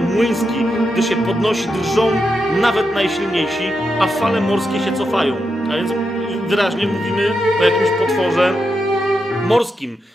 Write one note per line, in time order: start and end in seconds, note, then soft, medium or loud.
0.00 1.61 D#2 medium
0.00 0.13 A#2 medium
0.00 1.61 A#3 loud
0.00 0.26 G#4 medium
0.00 0.26 A#4 medium
0.00 1.68 A#4 loud
0.30 1.00 D4 medium
0.74 1.16 G#4 medium
0.74 1.16 A#4 medium
1.19 1.66 A#2 medium
1.59 1.68 G#4 medium
1.66 4.18 D#2 medium
1.66 2.94 G4 loud
1.66 2.95 G5 loud
2.11 2.78 A#2 medium
2.53 2.91 G4 medium
2.53 2.91 A#4 medium
2.94 3.62 D#4 medium
2.94 3.38 F4 loud
2.94 3.39 F5 medium
3.36 4.23 D#4 loud
3.36 3.74 G4 medium
3.36 3.75 A#4 medium
3.36 4.22 D#5 medium
3.79 4.22 A#2 medium
4.21 6.77 G2 medium
4.21 5.09 C4 loud
4.21 5.10 C5 loud
4.65 5.31 G3 medium
5.07 6.83 A#3 medium
5.07 5.44 G4 medium
5.07 5.44 A#4 medium
5.07 6.80 A#4 medium
5.48 6.16 D#4 medium
5.89 6.30 G4 medium
5.89 6.31 A#4 medium
6.34 6.81 G3 medium
6.81 9.26 G#2 medium
6.81 8.09 A#4 loud
6.81 8.09 A#5 loud
7.24 7.89 G#3 medium
7.65 8.02 F4 medium
7.65 8.02 C5 medium
8.07 8.72 C4 medium
8.07 8.50 G#4 loud
8.07 8.49 G#5 medium
8.47 8.85 F4 medium
8.47 9.32 G4 loud
8.47 8.85 C5 medium
8.47 9.31 G5 medium
8.90 9.31 G#3 medium
9.29 9.57 A#2 medium
9.29 9.57 F4 loud
9.29 9.57 F5 medium